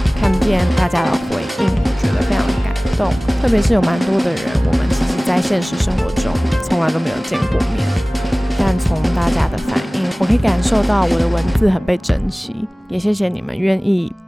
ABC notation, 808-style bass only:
X:1
M:4/4
L:1/16
Q:"Swing 16ths" 1/4=167
K:Dm
V:1 name="808-style bass" clef=bass
D,,,2 D,,,2 D,,,2 D,,2 A,,, z6 z | z2 G,,,2 G,,,2 G,,2 G,,,4 G,,,3 D,,, | A,,,2 A,,,2 A,,,2 E,,,2 E,,, z6 z | z2 B,,,2 B,,,2 F,,,2 z8 |
D,,,2 D,,,2 D,,,2 D,,2 A,,, z6 z | z2 G,,,2 G,,,2 G,,2 G,,,4 G,,,3 D,,, | A,,,2 A,,,2 A,,,2 E,,,2 E,,, z6 z | z2 B,,,2 B,,,2 F,,,2 B,,,4 B,,,3 F,,, |
D,,, z4 z D,,,2 z8 |]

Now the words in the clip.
看见大家的回应，我觉得非常的感动。特别是有蛮多的人，我们其实在现实生活中从来都没有见过面，但从大家的反应，我可以感受到我的文字很被珍惜。也谢谢你们愿意